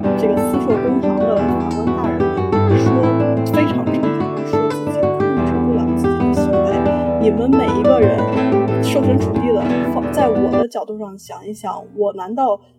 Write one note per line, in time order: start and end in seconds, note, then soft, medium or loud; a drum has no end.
0.03 1.36 E2 medium
0.03 0.20 E2 medium
0.03 0.20 B2 medium
0.03 0.20 D3 medium
0.03 1.02 G3 soft
0.03 0.20 G3 medium
0.03 0.86 B3 soft
0.03 0.20 B3 medium
0.03 0.53 D4 soft
0.03 0.19 E4 medium
0.03 0.37 E4 soft
0.20 0.36 D3 soft
0.20 0.36 G3 soft
0.20 0.36 B3 soft
0.20 0.36 E4 soft
0.37 0.54 A4 medium
0.37 muted nylon-string guitar stroke medium
0.53 0.70 D3 soft
0.53 0.70 G3 soft
0.53 0.70 B3 soft
0.53 0.69 E4 soft
0.53 0.70 F#4 medium
0.70 0.86 E2 medium
0.70 0.86 B2 medium
0.70 0.87 D3 medium
0.70 0.87 G3 medium
0.70 0.86 B3 medium
0.70 0.85 E4 medium
0.70 0.87 G4 medium
0.86 1.03 D3 soft
0.86 1.03 G3 soft
0.86 1.03 B3 soft
0.86 1.03 E4 soft
1.03 1.35 G3 medium
1.03 1.20 D4 medium
1.03 muted nylon-string guitar stroke soft
1.20 1.36 D3 soft
1.20 1.37 G3 soft
1.20 1.36 B3 soft
1.20 1.36 E4 soft
1.20 1.37 F#4 medium
1.36 1.53 E2 medium
1.36 2.36 E2 medium
1.36 1.53 B2 medium
1.36 1.53 D3 medium
1.36 1.53 G3 medium
1.36 1.53 B3 medium
1.36 1.52 E4 medium
1.36 1.48 G4 medium
1.48 1.59 F#4 medium
1.53 1.70 D3 soft
1.53 1.70 G3 soft
1.53 1.70 B3 soft
1.53 1.69 E4 soft
1.60 1.71 G4 medium
1.70 1.87 A4 medium
1.70 muted nylon-string guitar stroke medium
1.87 2.03 D3 soft
1.87 2.04 G3 soft
1.87 2.03 B3 soft
1.87 2.03 E4 soft
1.87 2.04 F#4 medium
2.04 2.20 E2 medium
2.04 2.20 B2 medium
2.04 2.20 D3 medium
2.04 2.20 G3 medium
2.04 2.20 B3 medium
2.04 2.20 E4 medium
2.04 2.19 E4 medium
2.20 2.37 D3 soft
2.20 2.37 G3 soft
2.20 2.37 B3 soft
2.20 2.36 E4 soft
2.20 2.37 G4 medium
2.37 2.53 F#2 medium
2.37 2.54 F#4 medium
2.37 muted nylon-string guitar stroke medium
2.52 2.70 G2 medium
2.52 2.70 D3 soft
2.52 2.70 G3 soft
2.52 2.70 B3 soft
2.52 2.70 E4 soft
2.52 2.70 A4 loud
2.70 2.86 A2 medium
2.70 3.70 A2 medium
2.70 2.86 E3 medium
2.70 4.06 E3 soft
2.70 2.87 A3 medium
2.70 4.03 A3 soft
2.70 2.87 C4 medium
2.70 3.19 C4 soft
2.70 2.86 E4 medium
2.70 2.86 G4 medium
2.86 3.03 A3 soft
2.86 3.03 C4 soft
2.86 3.03 E4 soft
2.86 3.03 F#4 medium
3.03 3.19 E3 soft
3.03 3.20 A3 soft
3.03 3.20 C4 soft
3.03 3.20 E4 medium
3.03 3.19 E4 medium
3.20 3.36 A3 soft
3.20 3.36 C4 soft
3.20 3.36 D4 medium
3.20 3.36 E4 soft
3.36 3.54 C4 medium
3.36 muted nylon-string guitar stroke soft
3.53 3.87 A3 soft
3.53 3.86 C4 soft
3.53 3.85 E4 soft
3.53 3.70 E4 medium
3.70 3.86 B2 medium
3.86 4.03 C3 medium
3.86 4.02 A3 soft
3.86 4.03 C4 soft
3.86 4.03 D#4 medium
3.86 4.03 E4 soft
4.03 4.19 D3 medium
4.03 5.03 D3 medium
4.03 4.20 A3 medium
4.03 4.20 D4 medium
4.03 4.20 E4 medium
4.03 4.19 E4 medium
4.20 4.36 A3 soft
4.20 4.37 D4 soft
4.20 4.36 E4 soft
4.20 4.37 F#4 medium
4.36 4.53 D3 soft
4.36 4.53 A3 soft
4.36 4.53 D4 medium
4.36 4.53 E4 medium
4.36 4.53 G4 medium
4.53 4.70 A3 soft
4.53 4.70 D4 soft
4.53 4.70 E4 soft
4.53 4.70 A4 loud
4.70 4.87 B4 loud
4.70 muted nylon-string guitar stroke soft
4.87 5.21 A3 soft
4.87 5.02 D4 medium
4.87 5.20 D4 soft
4.87 5.19 E4 soft
5.03 5.35 D3 medium
5.03 5.20 F#4 medium
5.20 5.37 A3 soft
5.20 5.37 D4 soft
5.20 5.36 E4 soft
5.20 5.70 G4 medium
5.37 5.53 E2 medium
5.37 6.69 E2 medium
5.37 5.53 B2 medium
5.37 5.53 D3 medium
5.37 5.53 G3 medium
5.37 5.53 B3 medium
5.37 5.52 E4 medium
5.53 5.69 D3 soft
5.53 5.70 G3 soft
5.53 5.70 B3 soft
5.53 5.69 E4 soft
5.70 5.86 D3 soft
5.70 5.87 G3 soft
5.70 5.87 B3 soft
5.70 5.86 E4 soft
5.87 6.03 D3 soft
5.87 6.03 G3 soft
5.87 6.04 B3 soft
5.87 6.03 E4 soft
6.04 6.21 G4 medium
6.04 muted nylon-string guitar stroke soft
6.20 6.54 D3 soft
6.20 6.54 G3 soft
6.20 6.36 B3 medium
6.20 6.53 B3 soft
6.20 6.53 E4 soft
6.36 6.68 G3 medium
6.36 6.53 D4 medium
6.53 6.70 D3 soft
6.53 6.70 G3 soft
6.53 6.70 B3 soft
6.53 6.70 E4 soft
6.53 6.69 F#4 medium
6.69 6.86 E2 medium
6.69 8.03 E2 medium
6.69 6.86 B2 medium
6.69 6.87 D3 medium
6.69 6.87 G3 medium
6.69 6.86 B3 medium
6.69 6.86 E4 medium
6.69 6.86 G4 loud
6.85 7.02 D3 soft
6.85 7.03 G3 soft
6.85 7.03 B3 soft
6.85 7.03 D4 loud
6.85 7.03 E4 soft
7.03 7.19 D3 soft
7.03 7.20 G3 soft
7.03 7.20 B3 soft
7.03 7.19 E4 medium
7.20 7.36 D3 soft
7.20 7.37 G3 soft
7.20 7.36 B3 soft
7.20 7.36 E4 soft
7.37 muted nylon-string guitar stroke medium
7.53 7.87 D3 soft
7.53 7.87 G3 soft
7.53 7.86 B3 soft
7.53 7.85 E4 soft
7.53 7.70 A4 medium
7.68 8.01 B3 medium
7.68 7.84 B4 medium
7.84 8.03 D3 soft
7.84 8.03 G3 soft
7.84 8.03 B3 soft
7.84 8.02 E4 soft
7.84 8.02 D5 loud
8.02 9.35 A2 medium
8.02 8.18 C5 medium
8.02 muted nylon-string guitar stroke medium
8.18 8.36 B4 medium
8.27 8.30 E3 soft
8.27 8.31 A3 soft
8.27 8.31 C4 soft
8.27 8.32 E4 soft
8.32 8.35 E3 medium
8.32 8.36 A3 medium
8.32 8.36 C4 medium
8.32 8.36 E4 medium
8.32 8.52 A4 medium
8.36 8.52 A2 medium
8.36 8.52 E3 medium
8.36 8.53 A3 medium
8.36 8.53 C4 medium
8.36 8.51 E4 medium
8.52 8.69 A3 soft
8.52 8.69 C4 soft
8.52 8.69 E4 soft
8.52 8.67 G4 medium
8.68 8.85 A2 medium
8.68 8.86 E3 medium
8.68 8.86 A3 medium
8.68 8.86 C4 medium
8.68 8.84 E4 medium
8.68 9.02 A4 medium
8.85 9.02 A3 soft
8.85 9.02 C4 soft
8.85 9.02 E4 soft
8.85 10.22 E4 medium
9.03 9.19 G2 medium
9.03 muted nylon-string guitar stroke medium
9.20 9.34 F#2 medium
9.34 10.64 E2 medium
9.34 muted nylon-string guitar stroke medium
9.60 9.63 B2 soft
9.60 9.63 D3 soft
9.60 9.64 G3 medium
9.60 9.64 B3 medium
9.60 9.64 E4 soft
9.64 9.68 B2 medium
9.64 9.68 D3 medium
9.64 9.68 G3 medium
9.64 9.69 B3 medium
9.64 9.69 E4 medium
9.69 9.85 E2 medium
9.69 9.85 B2 medium
9.69 9.85 D3 medium
9.69 9.85 G3 medium
9.69 9.84 B3 medium
9.69 9.83 E4 medium
9.85 10.01 D3 soft
9.85 10.02 G3 soft
9.85 10.02 B3 soft
9.85 10.01 E4 medium
10.01 10.18 E2 medium
10.01 10.18 B2 medium
10.01 10.18 D3 medium
10.01 10.19 G3 medium
10.01 10.18 B3 medium
10.01 10.18 E4 medium
10.19 10.35 D3 soft
10.19 10.35 G3 soft
10.19 10.35 B3 soft
10.19 10.35 E4 soft
10.19 10.52 D5 medium
10.35 10.64 B3 medium
10.35 muted nylon-string guitar stroke medium
10.52 10.64 D4 medium
10.52 10.64 G4 medium
10.52 10.64 D5 medium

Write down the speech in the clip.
这个私设公堂的法官大人们说，非常诚恳的说自己。控制不了自己的行为，你们每一个人设身处地的放在我的角度上想一想，我难道